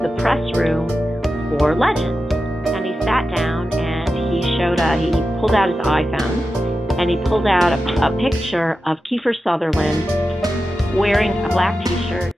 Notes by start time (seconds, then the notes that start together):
Already playing: A#2 F3 A#3 F4 A4 D5
0.16 A#1 A#3 F4 A4 D5, closed hi-hat
0.52 A#1 A#3 F4 A4 D5, closed hi-hat
0.88 A1 A#3 F4 A4 D5, closed hi-hat
1.23 A#1 A#2 A#3 D#4 G4 D#5, kick, closed hi-hat
1.58 A#1 A#3 D#4 G4 D#5, kick, closed hi-hat
1.94 A#1 A#3 D#4 G4 C5, closed hi-hat
2.30 A1 A#3 D#4 G4 D#5, kick, closed hi-hat
2.64 A#3 D#4 G4 D#5, closed hi-hat
2.99 A#1 A#3 D#4 G4 D#5, closed hi-hat
3.34 A#1 A#3 D#4 G4 D#5, closed hi-hat
3.70 A#1 A#3 D#4 G4 D#5, closed hi-hat
4.06 C2 C3 G3 A#3 E4 G4 C5, kick, closed hi-hat
4.42 C2 A#3 E4 G4 A#4, closed hi-hat
4.77 C2 A#3 E4 G4 C5, snare, closed hi-hat
5.12 A#1 A#3 E4 G4 C5, kick, closed hi-hat
5.48 A#3 E4 G4 C5, kick, closed hi-hat
5.83 C2 A#3 E4 G4 C5, closed hi-hat
6.18 C2 A#3 E4 G4 A4, snare, closed hi-hat
6.53 A#1 A#3 E4 G4 C5, closed hi-hat
6.89 C2 C3 A3 C4 F4 C5, kick, closed hi-hat
7.24 C2 A3 C4 F4 A4, kick, closed hi-hat
7.59 C2 A3 C4 F4 C5, snare, closed hi-hat
7.95 A#1 A3 C4 F4 C5, kick, closed hi-hat
8.32 kick, crash
9.73 F1 G3 A3 F4, kick, crash
9.91 snare
10.07 F1 F4 D5, closed hi-hat
10.43 F1 G4 D#5, snare, closed hi-hat
10.79 G1, kick, closed hi-hat
11.14 F1 G3 A3 F4 A4 F5, kick, closed hi-hat
11.49 F2 A4 F5, closed hi-hat
11.85 F1, snare, closed hi-hat
12.20 F1, closed hi-hat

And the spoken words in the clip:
the press room for Legends. And he sat down and he showed a, he pulled out his iPhone and he pulled out a, a picture of Kiefer Sutherland wearing a black T-shirt